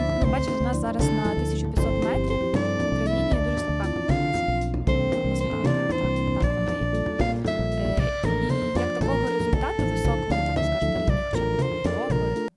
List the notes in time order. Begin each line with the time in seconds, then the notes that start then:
Already playing: D2 F3 D4 E4 C5 E5
0.09 low conga
0.21 D2 C4 C5, kick, closed hi-hat, high conga
0.48 closed hi-hat, low conga
0.60 D2, low conga
0.72 F3 D4 E4 D5, closed hi-hat
0.86 muted fretless electric bass stroke, low conga
0.99 D3 A3 A4, kick, snare, closed hi-hat, high conga, low conga
1.24 F3 D4 E4 A4, muted fretless electric bass stroke, closed hi-hat, low conga
1.37 D2
1.51 closed hi-hat
1.65 low conga
1.76 G1 F3 C4 E4 A4 C5, kick, closed hi-hat, high conga
2.02 F3 C4 E4 G4, closed hi-hat, low conga
2.14 G1, low conga
2.28 C4 C5, closed hi-hat
2.41 F3 C4 E4 G4, low conga
2.53 G2 F3 C4 D4 E4 A4 D5, snare, closed hi-hat, high conga
2.67 low conga
2.79 muted fretless electric bass stroke, closed hi-hat, low conga
2.92 C2
3.06 E4 E5, closed hi-hat
3.18 low conga
3.31 D2 D4 D5, kick, closed hi-hat, high conga
3.57 closed hi-hat, low conga
3.69 D2, low conga
3.83 C4 D4 E4 F4, closed hi-hat
3.96 muted fretless electric bass stroke, low conga
4.09 D3 F4 F5, kick, snare, closed hi-hat, high conga
4.21 low conga
4.34 F3 C4 D4 F4, muted fretless electric bass stroke, closed hi-hat, low conga
4.48 B1
4.61 closed hi-hat
4.74 low conga
4.87 C2 E3 A#3 C4 D4 A4 C5, kick, closed hi-hat, high conga
5.12 E3 A#3 D4 A#4, closed hi-hat, low conga
5.24 C2, low conga
5.39 C4 C5, closed hi-hat
5.50 E3 A#3 D4 A4, muted fretless electric bass stroke, low conga
5.63 C3 E3 A#3 D4 E4 D5, snare, closed hi-hat, high conga
5.77 low conga
5.89 C4 C5, muted fretless electric bass stroke, closed hi-hat, low conga
6.03 C2
6.16 closed hi-hat
6.27 low conga
6.40 A#1 D4 D5, kick, closed hi-hat, high conga, low conga
6.68 closed hi-hat, low conga
6.81 A#1
6.92 G3 A#3 F4 A4, closed hi-hat
7.06 muted fretless electric bass stroke, low conga
7.19 A#2 F5, kick, snare, closed hi-hat, high conga
7.33 low conga
7.44 G3 A#3 F4 A4 E5, muted fretless electric bass stroke, closed hi-hat, low conga
7.59 A#1
7.72 closed hi-hat
7.85 low conga
7.97 A#1 D5, kick, crash, high conga
8.11 muted fretless electric bass stroke
8.23 A1 F3 A#3 D4 A4 A#4, closed hi-hat, low conga
8.49 C5, closed hi-hat, high conga
8.62 low conga
8.75 F2 F3 A#3 D4 F4 D5, snare, closed hi-hat
9.01 A1 A#4, closed hi-hat, high conga, low conga
9.27 F3 A#3 D4 A4, closed hi-hat
9.40 low conga
9.53 D2 A4, kick, closed hi-hat, high conga
9.66 muted fretless electric bass stroke
9.78 A1 F3 D4 E4 C5, closed hi-hat, low conga
10.04 kick, closed hi-hat, high conga
10.18 low conga
10.30 D2 F3 D4 E4 D5 F5, snare, closed hi-hat
10.56 E5, closed hi-hat, high conga, low conga
10.81 D2 F3 D4 E4 A4, closed hi-hat
10.95 muted fretless electric bass stroke, low conga
11.07 A#1 D5, kick, closed hi-hat, high conga
11.20 muted fretless electric bass stroke
11.33 A1 D4 F4 A4 A#4, closed hi-hat, low conga
11.59 C5, closed hi-hat, high conga
11.71 low conga
11.84 F2 D4 F4 A4 A#4 D5, snare, closed hi-hat
12.10 A#1 A#4, closed hi-hat, high conga
12.35 A3 D4 F4 A4, closed hi-hat